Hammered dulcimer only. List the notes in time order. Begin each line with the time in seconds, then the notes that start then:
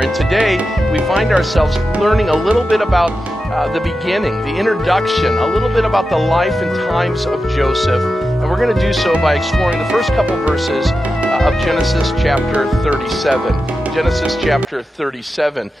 0.02 A3 C4 E4 A4
0.39 A3 C4 E4 A4
0.58 A3 C4 E4 A4
0.97 G#3 B3 E4 G#4
1.36 G#3 B3 E4 G#4
1.74 G#3 B3 E4 G#4
1.93 G#3 B3 E4 G#4
2.32 A3 C4 E4 A4
2.70 A3 C4 E4 A4
3.08 A3 C4 E4 A4
3.26 A3 C4 E4 A4
3.65 A3 C4 E4 A4
4.04 A3 C4 E4 A4
4.42 A3 C4 E4 A4
4.61 A3 C4 E4 A4
4.98 A3 C4 E4 A4
5.38 A3 C4 E4 A4
5.75 A3 C4 E4 A4
5.93 A3 C4 E4 A4
6.32 F#3 B3 D#4 F#4
6.70 F#3 B3 D#4 F#4
7.07 F#3 B3 D#4 F#4
7.26 F#3 B3 D#4 F#4
7.64 F#3 B3 D#4 F#4
8.02 F#3 B3 D#4 F#4
8.39 F#3 B3 D#4 F#4
8.57 F#3 B3 D#4 F#4
8.96 E3 A3 C4 E4
9.35 E3 A3 C4 E4
9.72 E3 A3 C4 E4
9.89 E3 A3 C4 E4
10.28 E3 A3 C4 E4
10.66 E3 A3 C4 E4
11.03 E3 A3 C4 E4
11.21 E3 A3 C4 E4
11.59 E3 G#3 B3 E4
11.98 E3 G#3 B3 E4
12.36 E3 G#3 B3 E4
12.54 E3 G#3 B3 E4
12.91 E3 A3 C4 E4
13.30 E3 A3 C4 E4
13.67 D#3 F#3 B3 D#4
13.86 D#3 F#3 B3 D#4
14.23 E3 G3 B3 E4